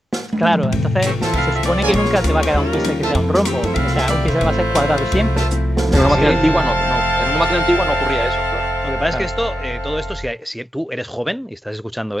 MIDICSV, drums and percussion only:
0, 0, Header, 1, 2, 480
1, 0, Start_track
1, 0, Key_signature, -1, "major"
1, 0, Tempo, 303490
1, 1153, Time_signature, 4, 2, 24, 8
1, 5955, Tempo, 325027
1, 6915, Tempo, 355450
1, 7875, Tempo, 404585
1, 8835, Tempo, 437318
1, 15283, End_track
2, 0, Start_track
2, 0, Title_t, "Drums"
2, 199, Note_on_c, 9, 38, 64
2, 357, Note_off_c, 9, 38, 0
2, 517, Note_on_c, 9, 48, 77
2, 675, Note_off_c, 9, 48, 0
2, 678, Note_on_c, 9, 48, 84
2, 835, Note_on_c, 9, 47, 86
2, 836, Note_off_c, 9, 48, 0
2, 993, Note_off_c, 9, 47, 0
2, 997, Note_on_c, 9, 43, 95
2, 1145, Note_on_c, 9, 51, 56
2, 1155, Note_on_c, 9, 36, 32
2, 1156, Note_off_c, 9, 43, 0
2, 1303, Note_off_c, 9, 51, 0
2, 1313, Note_off_c, 9, 36, 0
2, 1619, Note_on_c, 9, 44, 63
2, 1619, Note_on_c, 9, 51, 71
2, 1777, Note_off_c, 9, 44, 0
2, 1777, Note_off_c, 9, 51, 0
2, 1924, Note_on_c, 9, 38, 56
2, 2082, Note_off_c, 9, 38, 0
2, 2111, Note_on_c, 9, 36, 35
2, 2111, Note_on_c, 9, 51, 57
2, 2269, Note_off_c, 9, 36, 0
2, 2269, Note_off_c, 9, 51, 0
2, 2580, Note_on_c, 9, 44, 56
2, 2580, Note_on_c, 9, 51, 66
2, 2738, Note_off_c, 9, 44, 0
2, 2738, Note_off_c, 9, 51, 0
2, 2880, Note_on_c, 9, 51, 40
2, 3038, Note_off_c, 9, 51, 0
2, 3061, Note_on_c, 9, 51, 60
2, 3068, Note_on_c, 9, 36, 30
2, 3219, Note_off_c, 9, 51, 0
2, 3226, Note_off_c, 9, 36, 0
2, 3237, Note_on_c, 9, 38, 29
2, 3395, Note_off_c, 9, 38, 0
2, 3395, Note_on_c, 9, 38, 40
2, 3545, Note_on_c, 9, 44, 59
2, 3545, Note_on_c, 9, 51, 73
2, 3554, Note_off_c, 9, 38, 0
2, 3703, Note_off_c, 9, 44, 0
2, 3703, Note_off_c, 9, 51, 0
2, 3841, Note_on_c, 9, 51, 67
2, 3999, Note_off_c, 9, 51, 0
2, 4020, Note_on_c, 9, 36, 31
2, 4178, Note_off_c, 9, 36, 0
2, 4321, Note_on_c, 9, 51, 44
2, 4479, Note_off_c, 9, 51, 0
2, 4498, Note_on_c, 9, 44, 52
2, 4498, Note_on_c, 9, 51, 70
2, 4656, Note_off_c, 9, 44, 0
2, 4656, Note_off_c, 9, 51, 0
2, 4796, Note_on_c, 9, 51, 43
2, 4954, Note_off_c, 9, 51, 0
2, 4979, Note_on_c, 9, 36, 33
2, 4979, Note_on_c, 9, 51, 56
2, 5137, Note_off_c, 9, 51, 0
2, 5138, Note_off_c, 9, 36, 0
2, 5285, Note_on_c, 9, 38, 46
2, 5443, Note_off_c, 9, 38, 0
2, 5461, Note_on_c, 9, 44, 60
2, 5461, Note_on_c, 9, 51, 69
2, 5619, Note_off_c, 9, 44, 0
2, 5619, Note_off_c, 9, 51, 0
2, 5750, Note_on_c, 9, 51, 46
2, 5908, Note_off_c, 9, 51, 0
2, 5942, Note_on_c, 9, 51, 60
2, 5947, Note_on_c, 9, 36, 31
2, 6090, Note_off_c, 9, 51, 0
2, 6095, Note_off_c, 9, 36, 0
2, 6111, Note_on_c, 9, 38, 28
2, 6259, Note_off_c, 9, 38, 0
2, 6267, Note_on_c, 9, 38, 42
2, 6414, Note_off_c, 9, 38, 0
2, 6417, Note_on_c, 9, 44, 51
2, 6417, Note_on_c, 9, 51, 70
2, 6565, Note_off_c, 9, 44, 0
2, 6565, Note_off_c, 9, 51, 0
2, 6717, Note_on_c, 9, 51, 42
2, 6865, Note_off_c, 9, 51, 0
2, 6905, Note_on_c, 9, 51, 56
2, 6911, Note_on_c, 9, 36, 32
2, 7041, Note_off_c, 9, 51, 0
2, 7046, Note_off_c, 9, 36, 0
2, 7370, Note_on_c, 9, 44, 62
2, 7370, Note_on_c, 9, 51, 74
2, 7505, Note_off_c, 9, 44, 0
2, 7505, Note_off_c, 9, 51, 0
2, 7675, Note_on_c, 9, 51, 47
2, 7810, Note_off_c, 9, 51, 0
2, 7864, Note_on_c, 9, 51, 59
2, 7873, Note_on_c, 9, 36, 32
2, 7984, Note_off_c, 9, 51, 0
2, 7992, Note_off_c, 9, 36, 0
2, 8157, Note_on_c, 9, 38, 48
2, 8276, Note_off_c, 9, 38, 0
2, 8327, Note_on_c, 9, 44, 67
2, 8446, Note_off_c, 9, 44, 0
2, 8641, Note_on_c, 9, 38, 63
2, 8760, Note_off_c, 9, 38, 0
2, 8834, Note_on_c, 9, 36, 93
2, 8834, Note_on_c, 9, 38, 98
2, 8834, Note_on_c, 9, 49, 79
2, 8944, Note_off_c, 9, 36, 0
2, 8944, Note_off_c, 9, 38, 0
2, 8944, Note_off_c, 9, 49, 0
2, 15283, End_track
0, 0, End_of_file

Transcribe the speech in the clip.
Claro, entonces se supone que nunca te va a quedar un píxel que sea un rombo, o sea, un píxel va a ser cuadrado siempre. En una máquina Sí. antigua no, no, en una máquina antigua no ocurría eso, claro. Lo que pasa Claro. es que esto, eh, todo esto, si, hay- si tú eres joven y estás escuchando